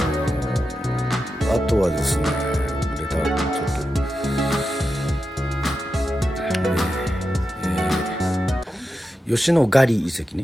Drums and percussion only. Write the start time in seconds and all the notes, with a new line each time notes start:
0.00 closed hi-hat
0.14 closed hi-hat
0.28 kick, closed hi-hat
0.42 closed hi-hat
0.56 kick, closed hi-hat
0.70 closed hi-hat
0.84 closed hi-hat
0.98 closed hi-hat
1.12 snare, clap, closed hi-hat
1.27 closed hi-hat
1.41 kick, open hi-hat
1.55 closed hi-hat
1.69 kick, closed hi-hat
1.83 closed hi-hat
1.98 closed hi-hat
2.12 kick, closed hi-hat
2.26 snare, clap, closed hi-hat
2.40 closed hi-hat
2.54 kick, closed hi-hat
2.68 closed hi-hat
2.82 kick, closed hi-hat
2.96 closed hi-hat
3.10 closed hi-hat
3.25 closed hi-hat
3.38 snare, clap, closed hi-hat
3.53 closed hi-hat
3.67 kick, open hi-hat
3.81 closed hi-hat
3.96 kick, closed hi-hat
4.10 closed hi-hat
4.24 closed hi-hat
4.38 closed hi-hat
4.52 snare, clap, closed hi-hat, tambourine
4.66 closed hi-hat
4.80 kick, closed hi-hat
4.95 closed hi-hat
5.08 kick, closed hi-hat
5.23 closed hi-hat
5.37 closed hi-hat
5.51 closed hi-hat
5.65 snare, clap, closed hi-hat, tambourine
5.79 closed hi-hat
5.94 kick, open hi-hat
6.08 closed hi-hat
6.22 kick, closed hi-hat
6.36 closed hi-hat
6.50 closed hi-hat
6.65 closed hi-hat
6.79 snare, clap, closed hi-hat, tambourine
6.93 closed hi-hat
7.07 kick, closed hi-hat
7.21 closed hi-hat
7.35 kick, closed hi-hat
7.49 closed hi-hat
7.63 closed hi-hat
7.78 closed hi-hat
7.91 snare, clap, closed hi-hat, tambourine
8.06 closed hi-hat
8.20 open hi-hat
8.34 closed hi-hat
8.48 kick, closed hi-hat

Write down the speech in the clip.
もうあとはですねレターちょっと。えー、えー、吉野ヶ里遺跡ね。